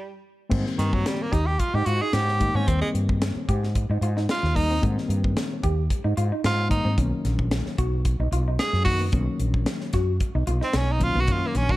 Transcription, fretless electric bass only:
0.52 G#2
0.78 G2
1.32 D#2
1.74 G#2
1.86 G#2
2.13 G#2
2.54 G#2
2.68 D#2
2.94 G2
3.36 muted fretless electric bass stroke
3.49 G#2
3.90 G#2
4.01 G#2
4.43 D#2
4.83 G#2
5.09 G2
5.63 D#2
6.04 G#2
6.17 G#2
6.44 G#2
6.85 G#2
6.98 B1
7.25 A#1
7.79 B1
8.20 B1
8.32 B1
8.73 F#2
9.13 B1
9.40 A#1
9.94 F#2
10.35 B1
10.47 B1
10.74 B1
11.15 B1
11.28 F#2
11.55 A#1

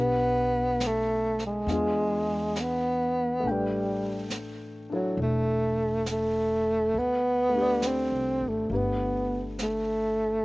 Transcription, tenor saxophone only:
0.00 B3
0.87 A3
1.46 G#3
2.61 B3
3.51 G3
4.94 F#3
5.22 A3
6.11 A3
6.99 B3
7.87 C4
8.49 A3
8.72 A#3 B3
9.62 A3

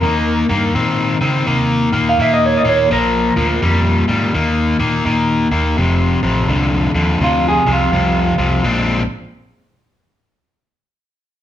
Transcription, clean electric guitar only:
Already playing: A#4
2.09 F5
2.22 E5
2.34 D#5
2.46 C#5
2.57 D#5
2.69 C#5
2.93 A#4
7.24 F4
7.48 G#4
7.73 F4

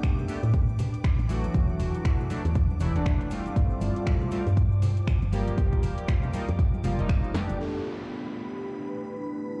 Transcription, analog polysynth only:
Already playing: A3 B3 D4 G4
0.28 A3 B3 D4 G4
1.28 E3 F#3 A3 F#4
2.30 E3 F#3 A3 D4
2.80 E3 F#3 A3 E4
2.95 E3 F#3 A3 D4
3.30 G3 A3 C4 F4
4.31 G3 A3 C4 F4
5.32 F3 G3 A#3 G4
6.33 F3 G3 A#3 D#4
6.83 F3 G3 A#3 F4
6.98 F3 G3 A#3 D#4
7.34 A3 B3 D4 G4
7.58 A3 B3 D4 G4

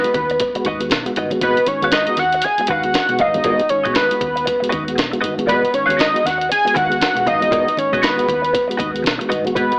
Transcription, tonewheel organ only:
0.04 G#3 B3 F#4
0.14 B3 F#4
0.54 G#3 B3 F#4
0.65 G#2 D#3
0.80 G#3 B3 F#4
1.05 G#3 B3 F#4
1.16 G#2 D#3
1.31 G#3 B3 F#4
1.42 G#3 B3 F#4
1.67 G#2 D#3
1.82 G#3 B3 F#4
1.92 G#2 D#3
2.08 G#3 B3 F#4
2.18 B3 F#4
2.59 G#3 B3 F#4
2.69 G#2 D#3
2.84 G#3 B3 F#4
3.09 G#3 B3 F#4
3.20 G#2 D#3
3.34 G#3 B3 F#4
3.44 G#3 B3 F#4
3.70 G#2 D#3
3.85 G#3 B3 F#4
3.96 G#2 D#3
4.11 G#3 B3 F#4
4.22 B3 F#4
4.62 G#3 B3 F#4
4.72 G#2 D#3
4.88 G#3 B3 F#4
5.13 G#3 B3 F#4
5.23 G#2 D#3
5.38 G#3 B3 F#4
5.48 G#3 B3 F#4
5.74 G#2 D#3
5.89 G#3 B3 F#4
6.00 G#2 D#3
6.14 G#3 B3 F#4
6.24 B3 F#4
6.65 G#3 B3 F#4
6.75 G#2 D#3
6.89 G#3 B3 F#4
7.15 G#3 B3 F#4
7.26 G#2 D#3
7.41 G#3 B3 F#4
7.51 G#3 B3 F#4
7.77 G#2 D#3
7.92 G#3 B3 F#4
8.02 G#2 D#3
8.17 G#3 B3 F#4
8.28 B3 F#4
8.69 G#3 B3 F#4
8.79 G#2 D#3
8.94 G#3 B3 F#4
9.20 G#3 B3 F#4
9.31 G#2 D#3
9.45 G#3 B3 F#4
9.56 G#3 B3 F#4

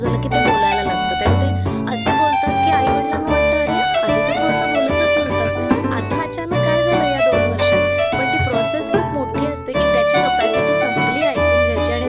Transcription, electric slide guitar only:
5.71 D4 B4
5.84 C4 A4
5.98 A3 F#4
6.11 B4
8.94 A4
9.34 A4

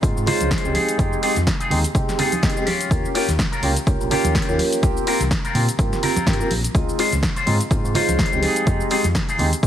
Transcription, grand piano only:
0.02 G#3 C4 D#4 F4
0.26 G#3 D#4 F4 C5
0.64 G#3 C4 D#4 G4
0.98 G#3 C4 D#4 G4
1.22 G#3 C4 D#4 G4
1.71 G#3 C4 D#4 G4
1.95 G#3 C4 D#4 G4
2.19 G#3 C4 D#4 G4
2.43 G#3 C4 D#4 G4
2.56 G#3 C4 D#4 G4
2.91 A#3 C#4 F4 G4
3.15 A#3 C#4 F4 G4
3.63 A#3 C#4 F4 G4
3.87 A#3 C#4 F4 G4
4.11 A#3 C#4 F4 G4
4.48 A#3 C#4 F4 G4
4.83 A#3 C4 F4 G4
5.07 A#3 C4 F4 G4
5.55 A#3 C4 F4 G4
5.79 A#3 C4 F4 G4
6.03 A#3 C4 F4 G4
6.27 A#3 C4 F4 G4
6.40 A#3 C4 F4 G4
6.75 G#3 C4 D#4 F4
6.99 G#3 C4 D#4 F4
7.46 G#3 C4 D#4 F4
7.70 G#3 C4 D#4 F4
7.95 G#3 D#4 F4 C5
8.32 G#3 C4 D#4 G4
8.66 G#3 C4 D#4 G4
8.90 G#3 C4 D#4 G4
9.39 G#3 C4 D#4 G4
9.63 G#3 C4 D#4 G4

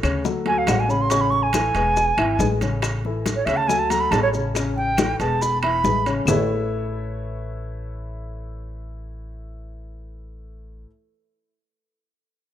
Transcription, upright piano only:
0.03 C#3 C#4 C#5
0.25 F#3 F#4 A4
0.45 F#3 F#4 A4
0.88 C#3 C#4 C#5
1.11 C#3 C#4 C#5
1.54 E3 E4 A4
1.75 G#3 G#4 B4
2.18 E3 E4 E5
2.40 G#3 G#4 B4
2.61 C#3 C#4 C#5
3.05 E3 E4 A4
3.48 C#3 C#4 C#5
3.68 F#3 F#4 A4
3.90 F#3 F#4 A4
4.33 C#3 C#4 C#5
4.55 C#3 C#4 C#5
4.99 E3 E4 A4
5.20 G#3 G#4 B4
5.63 E3 E4 E5
5.86 G#3 G#4 B4
6.06 C#3 C#4 C#5
6.28 A3 E4 A4 B4 C#5 E5

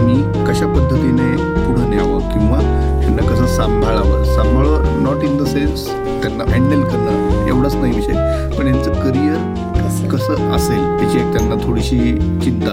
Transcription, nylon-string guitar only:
Already playing: G#2 F3 C4 D#4
0.34 F3 C4 D#4
0.74 D#3
0.94 F3 C4 D#4
1.55 F#3 A#3 E4 G#4
1.97 A#3 E4 G#4
2.39 C#3
2.59 A#3 E4 G#4
3.21 F3 G#3 D#4 G4
3.82 G#3 D#4 G4
4.02 C3
4.43 G#3 D#4 G4
4.84 D#3 A#3 C#4 G4
5.45 A#3 C#4 G4
5.65 A#2
6.06 A#3 C#4 G4
6.46 G#2 F3 A#3 C4
7.09 F#3 C4 D#4
7.30 G#2
7.71 F#3 C4 D#4
8.12 C#3 B3 E4 G#4
8.73 A#3 E4 G#4
8.93 F#3
9.34 A#3 E4 G#4
9.75 G#2 F3 C4 D#4
10.37 F3 C4 D#4
10.58 D#3
10.98 F3 C4 D#4
11.38 C3 F#3 A#3 D#4
11.98 A3 D#4
12.20 F3
12.61 A3 D#4 F#4

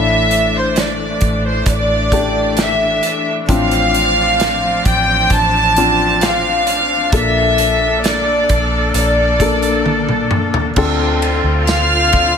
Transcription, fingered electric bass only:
Already playing: A1
1.21 A1
1.66 A1
3.48 A1
4.85 A1
5.30 A1
7.12 A#1
8.50 A#1
8.94 A#1
10.77 D2
11.44 D2

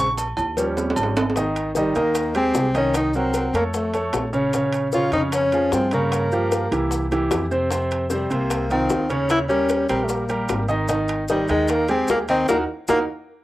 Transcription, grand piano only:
0.00 C#6
0.57 F3 G3 C#4
1.37 D#3 D#4 D#5
1.76 D#3 D#4 D#5
1.96 D#3 D#4 D#5
2.35 G#3 G4 G#4
2.74 D#3 D#4 D#5
3.15 F#3 F#4 A#4
3.54 A3 A4 C#5
3.93 A3 A4 C#5
4.33 C#3 C#4 C#5
4.54 C#3 C#4 C#5
4.93 C#3 C#4 C#5
5.14 C#3 C#4 C#5
5.53 F3 F4 G#4
5.93 C#3 C#4 C#5
6.32 F3 F4 G4
6.71 E3 E4 G4
7.12 E3 E4 G4
7.51 C3 C4 C5
7.71 C3 C4 C5
8.10 C3 C4 C5
8.30 C3 C4 C5
8.70 D#3 D#4 F4
9.10 C#3 C#4 C#5
9.49 G3 G4 A#4
9.89 G3 G4 A#4
10.29 G3 G4 A#4
10.68 D#3 D#4 D#5
10.89 D#3 D#4 D#5
11.29 D#3 D#4 D#5
11.49 D#3 D#4 D#5
11.89 G#3 G4 G#4
12.29 D#3 D#4 D#5
12.49 D#4 F#4 A#4
12.89 D#4 F#4 A#4

